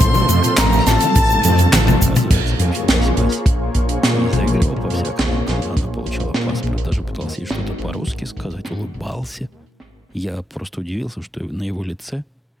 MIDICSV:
0, 0, Header, 1, 6, 480
1, 0, Start_track
1, 0, Time_signature, 4, 2, 24, 8
1, 0, Key_signature, -5, "minor"
1, 0, Tempo, 576923
1, 10287, End_track
2, 0, Start_track
2, 0, Title_t, "Soft synth lead"
2, 0, Program_c, 0, 80
2, 0, Note_on_c, 0, 84, 106
2, 480, Note_on_c, 0, 82, 107
2, 492, Note_off_c, 0, 84, 0
2, 721, Note_on_c, 0, 81, 108
2, 733, Note_off_c, 0, 82, 0
2, 1680, Note_off_c, 0, 81, 0
2, 10287, End_track
3, 0, Start_track
3, 0, Title_t, "String machine"
3, 0, Program_c, 1, 50
3, 0, Note_on_c, 1, 84, 116
3, 448, Note_off_c, 1, 84, 0
3, 482, Note_on_c, 1, 82, 101
3, 704, Note_off_c, 1, 82, 0
3, 721, Note_on_c, 1, 81, 105
3, 1647, Note_off_c, 1, 81, 0
3, 10287, End_track
4, 0, Start_track
4, 0, Title_t, "Analog synth pad"
4, 0, Program_c, 2, 89
4, 0, Note_on_c, 2, 48, 81
4, 0, Note_on_c, 2, 53, 74
4, 0, Note_on_c, 2, 57, 91
4, 1887, Note_off_c, 2, 48, 0
4, 1887, Note_off_c, 2, 53, 0
4, 1887, Note_off_c, 2, 57, 0
4, 1920, Note_on_c, 2, 65, 71
4, 1920, Note_on_c, 2, 68, 72
4, 1920, Note_on_c, 2, 72, 71
4, 1920, Note_on_c, 2, 73, 87
4, 1921, Note_on_c, 2, 58, 80
4, 5727, Note_off_c, 2, 58, 0
4, 5727, Note_off_c, 2, 65, 0
4, 5727, Note_off_c, 2, 68, 0
4, 5727, Note_off_c, 2, 73, 0
4, 5759, Note_on_c, 2, 56, 75
4, 5760, Note_on_c, 2, 63, 73
4, 5760, Note_on_c, 2, 66, 70
4, 5760, Note_on_c, 2, 70, 72
4, 9566, Note_off_c, 2, 56, 0
4, 9566, Note_off_c, 2, 63, 0
4, 9567, Note_off_c, 2, 66, 0
4, 9567, Note_off_c, 2, 70, 0
4, 9567, Note_off_c, 2, 72, 0
4, 10287, End_track
5, 0, Start_track
5, 0, Title_t, "Detuned saw bass"
5, 0, Program_c, 3, 39
5, 6, Note_on_c, 3, 33, 104
5, 197, Note_off_c, 3, 33, 0
5, 240, Note_on_c, 3, 41, 82
5, 337, Note_off_c, 3, 41, 0
5, 479, Note_on_c, 3, 33, 82
5, 674, Note_off_c, 3, 33, 0
5, 720, Note_on_c, 3, 33, 107
5, 817, Note_off_c, 3, 33, 0
5, 963, Note_on_c, 3, 33, 84
5, 1156, Note_off_c, 3, 33, 0
5, 1201, Note_on_c, 3, 41, 92
5, 1394, Note_off_c, 3, 41, 0
5, 1440, Note_on_c, 3, 33, 89
5, 1634, Note_off_c, 3, 33, 0
5, 1679, Note_on_c, 3, 33, 109
5, 1777, Note_off_c, 3, 33, 0
5, 1919, Note_on_c, 3, 34, 104
5, 2114, Note_off_c, 3, 34, 0
5, 2160, Note_on_c, 3, 41, 83
5, 2257, Note_off_c, 3, 41, 0
5, 2401, Note_on_c, 3, 34, 81
5, 2594, Note_off_c, 3, 34, 0
5, 2640, Note_on_c, 3, 34, 105
5, 2737, Note_off_c, 3, 34, 0
5, 2878, Note_on_c, 3, 34, 94
5, 3073, Note_off_c, 3, 34, 0
5, 3119, Note_on_c, 3, 34, 98
5, 3313, Note_off_c, 3, 34, 0
5, 3360, Note_on_c, 3, 46, 94
5, 3554, Note_off_c, 3, 46, 0
5, 3600, Note_on_c, 3, 34, 97
5, 3794, Note_off_c, 3, 34, 0
5, 3842, Note_on_c, 3, 34, 105
5, 4035, Note_off_c, 3, 34, 0
5, 4079, Note_on_c, 3, 41, 82
5, 4177, Note_off_c, 3, 41, 0
5, 4319, Note_on_c, 3, 34, 82
5, 4513, Note_off_c, 3, 34, 0
5, 4559, Note_on_c, 3, 34, 106
5, 4656, Note_off_c, 3, 34, 0
5, 4798, Note_on_c, 3, 34, 94
5, 4993, Note_off_c, 3, 34, 0
5, 5039, Note_on_c, 3, 34, 99
5, 5234, Note_off_c, 3, 34, 0
5, 5281, Note_on_c, 3, 46, 95
5, 5474, Note_off_c, 3, 46, 0
5, 5520, Note_on_c, 3, 34, 101
5, 5714, Note_off_c, 3, 34, 0
5, 5760, Note_on_c, 3, 32, 105
5, 5954, Note_off_c, 3, 32, 0
5, 6001, Note_on_c, 3, 39, 81
5, 6097, Note_off_c, 3, 39, 0
5, 6241, Note_on_c, 3, 32, 84
5, 6434, Note_off_c, 3, 32, 0
5, 6481, Note_on_c, 3, 32, 106
5, 6577, Note_off_c, 3, 32, 0
5, 6718, Note_on_c, 3, 32, 93
5, 6913, Note_off_c, 3, 32, 0
5, 6960, Note_on_c, 3, 32, 97
5, 7154, Note_off_c, 3, 32, 0
5, 7200, Note_on_c, 3, 44, 92
5, 7394, Note_off_c, 3, 44, 0
5, 7440, Note_on_c, 3, 32, 95
5, 7634, Note_off_c, 3, 32, 0
5, 7681, Note_on_c, 3, 32, 98
5, 7874, Note_off_c, 3, 32, 0
5, 7919, Note_on_c, 3, 39, 82
5, 8017, Note_off_c, 3, 39, 0
5, 8160, Note_on_c, 3, 32, 80
5, 8354, Note_off_c, 3, 32, 0
5, 8399, Note_on_c, 3, 32, 102
5, 8497, Note_off_c, 3, 32, 0
5, 8641, Note_on_c, 3, 32, 100
5, 8737, Note_off_c, 3, 32, 0
5, 8880, Note_on_c, 3, 44, 85
5, 9074, Note_off_c, 3, 44, 0
5, 9119, Note_on_c, 3, 32, 78
5, 9217, Note_off_c, 3, 32, 0
5, 9358, Note_on_c, 3, 32, 91
5, 9553, Note_off_c, 3, 32, 0
5, 10287, End_track
6, 0, Start_track
6, 0, Title_t, "Drums"
6, 1, Note_on_c, 9, 82, 54
6, 5, Note_on_c, 9, 42, 112
6, 6, Note_on_c, 9, 36, 118
6, 84, Note_off_c, 9, 82, 0
6, 88, Note_off_c, 9, 42, 0
6, 89, Note_off_c, 9, 36, 0
6, 119, Note_on_c, 9, 82, 50
6, 121, Note_on_c, 9, 45, 58
6, 202, Note_off_c, 9, 82, 0
6, 205, Note_off_c, 9, 45, 0
6, 239, Note_on_c, 9, 42, 76
6, 241, Note_on_c, 9, 82, 77
6, 322, Note_off_c, 9, 42, 0
6, 325, Note_off_c, 9, 82, 0
6, 362, Note_on_c, 9, 82, 51
6, 366, Note_on_c, 9, 42, 78
6, 445, Note_off_c, 9, 82, 0
6, 449, Note_off_c, 9, 42, 0
6, 477, Note_on_c, 9, 39, 111
6, 482, Note_on_c, 9, 82, 60
6, 483, Note_on_c, 9, 38, 121
6, 487, Note_on_c, 9, 42, 104
6, 560, Note_off_c, 9, 39, 0
6, 565, Note_off_c, 9, 82, 0
6, 567, Note_off_c, 9, 38, 0
6, 570, Note_off_c, 9, 42, 0
6, 604, Note_on_c, 9, 82, 48
6, 687, Note_off_c, 9, 82, 0
6, 720, Note_on_c, 9, 42, 75
6, 720, Note_on_c, 9, 82, 79
6, 722, Note_on_c, 9, 38, 60
6, 803, Note_off_c, 9, 42, 0
6, 803, Note_off_c, 9, 82, 0
6, 805, Note_off_c, 9, 38, 0
6, 836, Note_on_c, 9, 42, 82
6, 842, Note_on_c, 9, 82, 47
6, 920, Note_off_c, 9, 42, 0
6, 926, Note_off_c, 9, 82, 0
6, 961, Note_on_c, 9, 82, 54
6, 962, Note_on_c, 9, 42, 105
6, 964, Note_on_c, 9, 36, 112
6, 1044, Note_off_c, 9, 82, 0
6, 1045, Note_off_c, 9, 42, 0
6, 1047, Note_off_c, 9, 36, 0
6, 1081, Note_on_c, 9, 82, 53
6, 1165, Note_off_c, 9, 82, 0
6, 1193, Note_on_c, 9, 42, 76
6, 1198, Note_on_c, 9, 82, 85
6, 1205, Note_on_c, 9, 48, 66
6, 1276, Note_off_c, 9, 42, 0
6, 1281, Note_off_c, 9, 82, 0
6, 1288, Note_off_c, 9, 48, 0
6, 1318, Note_on_c, 9, 82, 49
6, 1323, Note_on_c, 9, 42, 84
6, 1401, Note_off_c, 9, 82, 0
6, 1406, Note_off_c, 9, 42, 0
6, 1436, Note_on_c, 9, 42, 99
6, 1438, Note_on_c, 9, 47, 78
6, 1439, Note_on_c, 9, 39, 104
6, 1441, Note_on_c, 9, 38, 111
6, 1447, Note_on_c, 9, 82, 56
6, 1519, Note_off_c, 9, 42, 0
6, 1522, Note_off_c, 9, 47, 0
6, 1523, Note_off_c, 9, 39, 0
6, 1524, Note_off_c, 9, 38, 0
6, 1530, Note_off_c, 9, 82, 0
6, 1557, Note_on_c, 9, 47, 68
6, 1565, Note_on_c, 9, 45, 97
6, 1565, Note_on_c, 9, 82, 44
6, 1640, Note_off_c, 9, 47, 0
6, 1648, Note_off_c, 9, 45, 0
6, 1649, Note_off_c, 9, 82, 0
6, 1677, Note_on_c, 9, 82, 86
6, 1680, Note_on_c, 9, 36, 64
6, 1686, Note_on_c, 9, 42, 72
6, 1761, Note_off_c, 9, 82, 0
6, 1763, Note_off_c, 9, 36, 0
6, 1769, Note_off_c, 9, 42, 0
6, 1794, Note_on_c, 9, 82, 54
6, 1798, Note_on_c, 9, 42, 78
6, 1801, Note_on_c, 9, 45, 84
6, 1877, Note_off_c, 9, 82, 0
6, 1881, Note_off_c, 9, 42, 0
6, 1884, Note_off_c, 9, 45, 0
6, 1919, Note_on_c, 9, 36, 115
6, 1919, Note_on_c, 9, 42, 105
6, 1922, Note_on_c, 9, 49, 92
6, 2002, Note_off_c, 9, 42, 0
6, 2003, Note_off_c, 9, 36, 0
6, 2005, Note_off_c, 9, 49, 0
6, 2159, Note_on_c, 9, 42, 85
6, 2242, Note_off_c, 9, 42, 0
6, 2286, Note_on_c, 9, 42, 71
6, 2369, Note_off_c, 9, 42, 0
6, 2399, Note_on_c, 9, 42, 94
6, 2402, Note_on_c, 9, 38, 124
6, 2482, Note_off_c, 9, 42, 0
6, 2485, Note_off_c, 9, 38, 0
6, 2637, Note_on_c, 9, 42, 73
6, 2721, Note_off_c, 9, 42, 0
6, 2764, Note_on_c, 9, 42, 84
6, 2847, Note_off_c, 9, 42, 0
6, 2878, Note_on_c, 9, 36, 125
6, 2880, Note_on_c, 9, 42, 102
6, 2961, Note_off_c, 9, 36, 0
6, 2963, Note_off_c, 9, 42, 0
6, 3116, Note_on_c, 9, 42, 83
6, 3119, Note_on_c, 9, 36, 59
6, 3200, Note_off_c, 9, 42, 0
6, 3202, Note_off_c, 9, 36, 0
6, 3236, Note_on_c, 9, 42, 83
6, 3319, Note_off_c, 9, 42, 0
6, 3356, Note_on_c, 9, 38, 118
6, 3361, Note_on_c, 9, 42, 103
6, 3439, Note_off_c, 9, 38, 0
6, 3444, Note_off_c, 9, 42, 0
6, 3602, Note_on_c, 9, 42, 73
6, 3602, Note_on_c, 9, 45, 95
6, 3685, Note_off_c, 9, 42, 0
6, 3685, Note_off_c, 9, 45, 0
6, 3723, Note_on_c, 9, 42, 81
6, 3806, Note_off_c, 9, 42, 0
6, 3842, Note_on_c, 9, 36, 127
6, 3842, Note_on_c, 9, 42, 102
6, 3925, Note_off_c, 9, 36, 0
6, 3925, Note_off_c, 9, 42, 0
6, 3964, Note_on_c, 9, 45, 56
6, 4048, Note_off_c, 9, 45, 0
6, 4079, Note_on_c, 9, 42, 80
6, 4162, Note_off_c, 9, 42, 0
6, 4200, Note_on_c, 9, 42, 77
6, 4284, Note_off_c, 9, 42, 0
6, 4316, Note_on_c, 9, 42, 97
6, 4319, Note_on_c, 9, 38, 124
6, 4399, Note_off_c, 9, 42, 0
6, 4403, Note_off_c, 9, 38, 0
6, 4556, Note_on_c, 9, 42, 72
6, 4558, Note_on_c, 9, 38, 56
6, 4640, Note_off_c, 9, 42, 0
6, 4642, Note_off_c, 9, 38, 0
6, 4676, Note_on_c, 9, 42, 84
6, 4759, Note_off_c, 9, 42, 0
6, 4798, Note_on_c, 9, 36, 113
6, 4799, Note_on_c, 9, 42, 99
6, 4881, Note_off_c, 9, 36, 0
6, 4882, Note_off_c, 9, 42, 0
6, 5045, Note_on_c, 9, 42, 80
6, 5128, Note_off_c, 9, 42, 0
6, 5159, Note_on_c, 9, 42, 70
6, 5242, Note_off_c, 9, 42, 0
6, 5278, Note_on_c, 9, 38, 114
6, 5279, Note_on_c, 9, 42, 94
6, 5361, Note_off_c, 9, 38, 0
6, 5363, Note_off_c, 9, 42, 0
6, 5404, Note_on_c, 9, 45, 84
6, 5487, Note_off_c, 9, 45, 0
6, 5514, Note_on_c, 9, 42, 80
6, 5597, Note_off_c, 9, 42, 0
6, 5639, Note_on_c, 9, 42, 80
6, 5722, Note_off_c, 9, 42, 0
6, 5758, Note_on_c, 9, 42, 98
6, 5759, Note_on_c, 9, 36, 127
6, 5841, Note_off_c, 9, 42, 0
6, 5843, Note_off_c, 9, 36, 0
6, 5998, Note_on_c, 9, 42, 77
6, 6081, Note_off_c, 9, 42, 0
6, 6119, Note_on_c, 9, 42, 65
6, 6202, Note_off_c, 9, 42, 0
6, 6233, Note_on_c, 9, 42, 94
6, 6244, Note_on_c, 9, 38, 127
6, 6317, Note_off_c, 9, 42, 0
6, 6327, Note_off_c, 9, 38, 0
6, 6477, Note_on_c, 9, 42, 70
6, 6560, Note_off_c, 9, 42, 0
6, 6602, Note_on_c, 9, 42, 78
6, 6685, Note_off_c, 9, 42, 0
6, 6717, Note_on_c, 9, 36, 119
6, 6719, Note_on_c, 9, 42, 94
6, 6801, Note_off_c, 9, 36, 0
6, 6802, Note_off_c, 9, 42, 0
6, 6960, Note_on_c, 9, 36, 65
6, 6964, Note_on_c, 9, 42, 82
6, 7044, Note_off_c, 9, 36, 0
6, 7047, Note_off_c, 9, 42, 0
6, 7078, Note_on_c, 9, 42, 78
6, 7161, Note_off_c, 9, 42, 0
6, 7195, Note_on_c, 9, 38, 119
6, 7197, Note_on_c, 9, 42, 96
6, 7278, Note_off_c, 9, 38, 0
6, 7280, Note_off_c, 9, 42, 0
6, 7439, Note_on_c, 9, 42, 75
6, 7441, Note_on_c, 9, 45, 87
6, 7522, Note_off_c, 9, 42, 0
6, 7524, Note_off_c, 9, 45, 0
6, 7563, Note_on_c, 9, 42, 72
6, 7646, Note_off_c, 9, 42, 0
6, 7677, Note_on_c, 9, 42, 98
6, 7681, Note_on_c, 9, 36, 127
6, 7761, Note_off_c, 9, 42, 0
6, 7764, Note_off_c, 9, 36, 0
6, 7798, Note_on_c, 9, 45, 60
6, 7881, Note_off_c, 9, 45, 0
6, 7922, Note_on_c, 9, 42, 66
6, 8006, Note_off_c, 9, 42, 0
6, 8039, Note_on_c, 9, 42, 65
6, 8122, Note_off_c, 9, 42, 0
6, 8154, Note_on_c, 9, 38, 111
6, 8157, Note_on_c, 9, 42, 98
6, 8237, Note_off_c, 9, 38, 0
6, 8240, Note_off_c, 9, 42, 0
6, 8397, Note_on_c, 9, 38, 61
6, 8402, Note_on_c, 9, 42, 65
6, 8480, Note_off_c, 9, 38, 0
6, 8485, Note_off_c, 9, 42, 0
6, 8525, Note_on_c, 9, 42, 78
6, 8608, Note_off_c, 9, 42, 0
6, 8635, Note_on_c, 9, 42, 82
6, 8641, Note_on_c, 9, 36, 121
6, 8718, Note_off_c, 9, 42, 0
6, 8724, Note_off_c, 9, 36, 0
6, 8881, Note_on_c, 9, 42, 75
6, 8964, Note_off_c, 9, 42, 0
6, 8999, Note_on_c, 9, 42, 63
6, 9082, Note_off_c, 9, 42, 0
6, 9116, Note_on_c, 9, 38, 115
6, 9120, Note_on_c, 9, 42, 94
6, 9199, Note_off_c, 9, 38, 0
6, 9203, Note_off_c, 9, 42, 0
6, 9242, Note_on_c, 9, 45, 89
6, 9325, Note_off_c, 9, 45, 0
6, 9359, Note_on_c, 9, 36, 60
6, 9359, Note_on_c, 9, 42, 70
6, 9442, Note_off_c, 9, 36, 0
6, 9442, Note_off_c, 9, 42, 0
6, 9478, Note_on_c, 9, 42, 71
6, 9561, Note_off_c, 9, 42, 0
6, 10287, End_track
0, 0, End_of_file